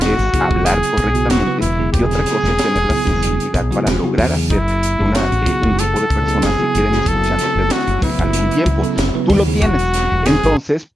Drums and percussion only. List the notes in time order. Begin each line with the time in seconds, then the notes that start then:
0.01 snare, closed hi-hat
0.19 closed hi-hat
0.34 kick, closed hi-hat
0.51 kick
0.66 closed hi-hat
0.83 closed hi-hat
0.97 kick, closed hi-hat
1.15 closed hi-hat
1.30 snare, closed hi-hat
1.62 closed hi-hat
1.94 kick, closed hi-hat
2.11 snare, closed hi-hat
2.26 snare, closed hi-hat
2.44 snare
2.59 snare, closed hi-hat
2.76 closed hi-hat
2.90 kick, open hi-hat
3.07 kick, snare, closed hi-hat
3.23 closed hi-hat
3.40 closed hi-hat
3.54 kick, closed hi-hat
3.72 closed hi-hat
3.87 snare, closed hi-hat
4.18 kick, snare, open hi-hat
4.50 kick, closed hi-hat
4.68 closed hi-hat
4.83 closed hi-hat
5.15 snare, closed hi-hat
5.32 closed hi-hat
5.46 kick, closed hi-hat
5.63 kick
5.79 closed hi-hat
5.96 closed hi-hat
6.10 kick, closed hi-hat
6.28 closed hi-hat
6.42 snare, closed hi-hat
6.75 closed hi-hat
6.92 snare
7.06 kick, closed hi-hat
7.23 closed hi-hat
7.39 snare, closed hi-hat
7.70 snare, closed hi-hat
7.88 closed hi-hat
8.02 kick, open hi-hat
8.19 kick, closed hi-hat
8.33 closed hi-hat
8.51 closed hi-hat
8.66 kick, closed hi-hat
8.83 closed hi-hat
8.98 snare, closed hi-hat
9.30 kick, open hi-hat
9.62 kick, closed hi-hat
9.79 closed hi-hat
9.94 snare, closed hi-hat
10.26 snare, closed hi-hat
10.43 closed hi-hat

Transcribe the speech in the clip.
es hablar correctamente y otra cosa es tener la sensibilidad para lograr hacer que, una, que un grupo de personas se queden escuchándote durante algún tiempo. Tú lo tienes. Entonces,